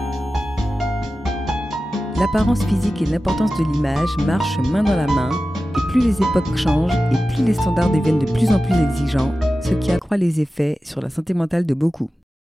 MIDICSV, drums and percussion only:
0, 0, Header, 1, 2, 480
1, 0, Start_track
1, 0, Tempo, 453515
1, 1557, Time_signature, 4, 2, 24, 8
1, 10574, End_track
2, 0, Start_track
2, 0, Title_t, "Drums"
2, 132, Note_on_c, 9, 42, 43
2, 238, Note_off_c, 9, 42, 0
2, 367, Note_on_c, 9, 36, 57
2, 370, Note_on_c, 9, 42, 41
2, 473, Note_off_c, 9, 36, 0
2, 476, Note_off_c, 9, 42, 0
2, 608, Note_on_c, 9, 36, 58
2, 610, Note_on_c, 9, 37, 54
2, 610, Note_on_c, 9, 42, 52
2, 713, Note_off_c, 9, 36, 0
2, 715, Note_off_c, 9, 37, 0
2, 715, Note_off_c, 9, 42, 0
2, 848, Note_on_c, 9, 42, 37
2, 954, Note_off_c, 9, 42, 0
2, 1090, Note_on_c, 9, 42, 46
2, 1195, Note_off_c, 9, 42, 0
2, 1323, Note_on_c, 9, 36, 57
2, 1328, Note_on_c, 9, 37, 63
2, 1328, Note_on_c, 9, 42, 46
2, 1429, Note_off_c, 9, 36, 0
2, 1434, Note_off_c, 9, 37, 0
2, 1434, Note_off_c, 9, 42, 0
2, 1557, Note_on_c, 9, 42, 57
2, 1561, Note_on_c, 9, 36, 58
2, 1663, Note_off_c, 9, 42, 0
2, 1667, Note_off_c, 9, 36, 0
2, 1805, Note_on_c, 9, 42, 45
2, 1911, Note_off_c, 9, 42, 0
2, 2040, Note_on_c, 9, 37, 58
2, 2040, Note_on_c, 9, 42, 42
2, 2146, Note_off_c, 9, 37, 0
2, 2146, Note_off_c, 9, 42, 0
2, 2276, Note_on_c, 9, 42, 49
2, 2277, Note_on_c, 9, 36, 58
2, 2382, Note_off_c, 9, 42, 0
2, 2383, Note_off_c, 9, 36, 0
2, 2515, Note_on_c, 9, 42, 60
2, 2517, Note_on_c, 9, 36, 54
2, 2621, Note_off_c, 9, 42, 0
2, 2623, Note_off_c, 9, 36, 0
2, 2754, Note_on_c, 9, 37, 58
2, 2754, Note_on_c, 9, 42, 45
2, 2859, Note_off_c, 9, 37, 0
2, 2859, Note_off_c, 9, 42, 0
2, 2995, Note_on_c, 9, 42, 48
2, 3101, Note_off_c, 9, 42, 0
2, 3234, Note_on_c, 9, 36, 53
2, 3234, Note_on_c, 9, 42, 50
2, 3339, Note_off_c, 9, 36, 0
2, 3339, Note_off_c, 9, 42, 0
2, 3472, Note_on_c, 9, 37, 58
2, 3472, Note_on_c, 9, 42, 60
2, 3474, Note_on_c, 9, 36, 54
2, 3578, Note_off_c, 9, 37, 0
2, 3578, Note_off_c, 9, 42, 0
2, 3580, Note_off_c, 9, 36, 0
2, 3710, Note_on_c, 9, 42, 43
2, 3816, Note_off_c, 9, 42, 0
2, 3952, Note_on_c, 9, 42, 44
2, 4058, Note_off_c, 9, 42, 0
2, 4190, Note_on_c, 9, 42, 40
2, 4192, Note_on_c, 9, 36, 58
2, 4296, Note_off_c, 9, 42, 0
2, 4298, Note_off_c, 9, 36, 0
2, 4430, Note_on_c, 9, 37, 57
2, 4430, Note_on_c, 9, 42, 52
2, 4432, Note_on_c, 9, 36, 58
2, 4536, Note_off_c, 9, 37, 0
2, 4536, Note_off_c, 9, 42, 0
2, 4538, Note_off_c, 9, 36, 0
2, 4675, Note_on_c, 9, 42, 42
2, 4781, Note_off_c, 9, 42, 0
2, 4911, Note_on_c, 9, 42, 43
2, 5017, Note_off_c, 9, 42, 0
2, 5150, Note_on_c, 9, 37, 66
2, 5150, Note_on_c, 9, 42, 43
2, 5151, Note_on_c, 9, 36, 58
2, 5256, Note_off_c, 9, 37, 0
2, 5256, Note_off_c, 9, 42, 0
2, 5257, Note_off_c, 9, 36, 0
2, 5391, Note_on_c, 9, 42, 55
2, 5392, Note_on_c, 9, 36, 58
2, 5497, Note_off_c, 9, 42, 0
2, 5498, Note_off_c, 9, 36, 0
2, 5633, Note_on_c, 9, 42, 44
2, 5738, Note_off_c, 9, 42, 0
2, 5874, Note_on_c, 9, 37, 61
2, 5874, Note_on_c, 9, 42, 43
2, 5979, Note_off_c, 9, 37, 0
2, 5979, Note_off_c, 9, 42, 0
2, 6113, Note_on_c, 9, 36, 59
2, 6114, Note_on_c, 9, 42, 49
2, 6219, Note_off_c, 9, 36, 0
2, 6220, Note_off_c, 9, 42, 0
2, 6352, Note_on_c, 9, 36, 53
2, 6354, Note_on_c, 9, 42, 55
2, 6458, Note_off_c, 9, 36, 0
2, 6460, Note_off_c, 9, 42, 0
2, 6588, Note_on_c, 9, 37, 61
2, 6588, Note_on_c, 9, 42, 40
2, 6693, Note_off_c, 9, 37, 0
2, 6693, Note_off_c, 9, 42, 0
2, 6827, Note_on_c, 9, 42, 49
2, 6933, Note_off_c, 9, 42, 0
2, 7064, Note_on_c, 9, 42, 46
2, 7069, Note_on_c, 9, 36, 57
2, 7170, Note_off_c, 9, 42, 0
2, 7175, Note_off_c, 9, 36, 0
2, 7312, Note_on_c, 9, 36, 58
2, 7314, Note_on_c, 9, 37, 61
2, 7314, Note_on_c, 9, 42, 58
2, 7417, Note_off_c, 9, 36, 0
2, 7420, Note_off_c, 9, 37, 0
2, 7420, Note_off_c, 9, 42, 0
2, 7554, Note_on_c, 9, 42, 44
2, 7660, Note_off_c, 9, 42, 0
2, 7792, Note_on_c, 9, 42, 43
2, 7898, Note_off_c, 9, 42, 0
2, 8023, Note_on_c, 9, 42, 43
2, 8030, Note_on_c, 9, 36, 59
2, 8129, Note_off_c, 9, 42, 0
2, 8136, Note_off_c, 9, 36, 0
2, 8270, Note_on_c, 9, 37, 57
2, 8270, Note_on_c, 9, 42, 56
2, 8271, Note_on_c, 9, 36, 54
2, 8376, Note_off_c, 9, 37, 0
2, 8376, Note_off_c, 9, 42, 0
2, 8377, Note_off_c, 9, 36, 0
2, 8518, Note_on_c, 9, 42, 40
2, 8624, Note_off_c, 9, 42, 0
2, 8753, Note_on_c, 9, 42, 42
2, 8859, Note_off_c, 9, 42, 0
2, 8998, Note_on_c, 9, 36, 55
2, 8998, Note_on_c, 9, 37, 60
2, 8998, Note_on_c, 9, 42, 44
2, 9104, Note_off_c, 9, 36, 0
2, 9104, Note_off_c, 9, 37, 0
2, 9104, Note_off_c, 9, 42, 0
2, 9241, Note_on_c, 9, 36, 59
2, 9244, Note_on_c, 9, 42, 59
2, 9347, Note_off_c, 9, 36, 0
2, 9350, Note_off_c, 9, 42, 0
2, 9485, Note_on_c, 9, 42, 44
2, 9591, Note_off_c, 9, 42, 0
2, 9721, Note_on_c, 9, 37, 62
2, 9721, Note_on_c, 9, 42, 43
2, 9827, Note_off_c, 9, 37, 0
2, 9827, Note_off_c, 9, 42, 0
2, 9967, Note_on_c, 9, 42, 44
2, 9968, Note_on_c, 9, 36, 59
2, 10073, Note_off_c, 9, 42, 0
2, 10074, Note_off_c, 9, 36, 0
2, 10211, Note_on_c, 9, 36, 52
2, 10211, Note_on_c, 9, 42, 53
2, 10317, Note_off_c, 9, 36, 0
2, 10317, Note_off_c, 9, 42, 0
2, 10457, Note_on_c, 9, 37, 57
2, 10457, Note_on_c, 9, 42, 45
2, 10563, Note_off_c, 9, 37, 0
2, 10563, Note_off_c, 9, 42, 0
2, 10574, End_track
0, 0, End_of_file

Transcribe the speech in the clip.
L'apparence physique et l'importance de l'image marchent main dans la main, et plus les époques changent et plus les standards deviennent de plus en plus exigeants, ce qui accroît les effets sur la santé mentale de beaucoup.